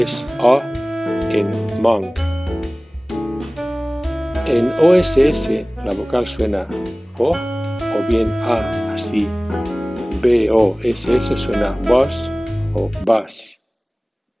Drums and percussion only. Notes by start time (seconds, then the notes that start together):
0.12 snare
0.28 hi-hat pedal, ride
0.75 ride
1.21 hi-hat pedal, ride
1.53 snare, ride
1.68 ride
2.15 hi-hat pedal, ride
2.46 kick, ride
2.63 ride
2.94 kick
3.09 hi-hat pedal, ride
3.40 snare, ride
3.56 ride
4.03 hi-hat pedal, ride
4.35 kick, ride
4.97 hi-hat pedal, ride
5.28 ride
5.44 ride
5.91 hi-hat pedal, ride
6.23 ride
6.39 ride
6.70 snare
6.86 hi-hat pedal, ride
7.17 ride
7.33 ride
7.64 ride
7.79 hi-hat pedal, ride
8.10 kick, ride
8.57 kick
8.72 hi-hat pedal, ride
9.04 ride
9.19 ride
9.65 hi-hat pedal, ride
9.96 snare, ride
10.11 snare, ride
10.43 kick
10.59 hi-hat pedal, ride
10.89 snare, ride
11.06 ride
11.38 snare
11.53 hi-hat pedal, ride
11.84 snare, ride
11.99 ride
12.46 hi-hat pedal, ride
12.77 ride
12.93 ride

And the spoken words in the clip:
es A en monk. En OSS la vocal suena O o bien A, así. B-O-S-S suena boss o bus.